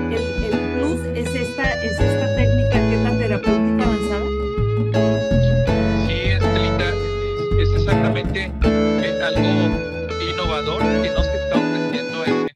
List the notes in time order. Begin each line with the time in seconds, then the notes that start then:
Already playing: E2 E3 B3 D4 G#4
0.14 E3 B3 B4
0.35 E2 E3 B3
0.51 E3 B3 D4 G#4
0.89 E3 B3
1.08 E3 B3
1.26 B4
1.44 E3 B3
1.64 E2 D5
1.81 E3 B3
1.98 G#2 E3 B3 D4 G#4 C#5
2.19 E3 B3
2.35 G#1 E3 B3
2.72 A1 A3 C#4 E4 G#4 B4
3.09 A3 C#4
3.30 A3 C#4
3.44 E2 A3 C#4 E4 A4
3.81 C#2 A3 G#4
3.86 C#4
4.03 A3 C#4
4.40 A3 C#4
4.58 A1
4.77 A3 C#4
4.94 A3 C#4 E4 G#4 C#5
5.14 A3 C#4
5.31 E1 A3 C#4
5.51 A3 C#4
5.67 F#1 F#2 C#3 E3 A3 C#4 A4 B4
6.04 F#2 C#3 E3
6.24 F#1 F#2 C#3 E3
6.41 F#2 C#3 E3 A3 C#4 A4
6.79 F#2 C#3 G#4
7.00 F#2 C#3 E3
7.37 F#2 C#3 E3
7.51 F#1
7.73 F#2 C#3 E3
7.87 A1 F#2 C#3 E3 A3
7.92 C#4 A4
8.09 F#2 C#3 E3
8.24 C#2 F#2
8.29 C#3 E3
8.46 F#2 C#3 E3
8.61 D2 D3 E3 A3 D4 A4
8.98 D3 C#5
9.03 E3
9.19 D3 E3
9.35 A2 D3 E3 A3 D4 A4 B4
9.71 E2 D3 E3
9.92 D3 E3
10.10 A4
10.28 D3 E3
10.45 D2
10.63 D3 E3
10.79 D3 E3 A3 D4 A4
10.84 C#5
11.00 D3 E3
11.16 D2 D3 E3
11.53 E3 B3 D4 G#4 B4
11.89 E3 B3
11.94 B4
12.09 E3 B3
12.25 E3 B3 D4 G#4
12.31 F#4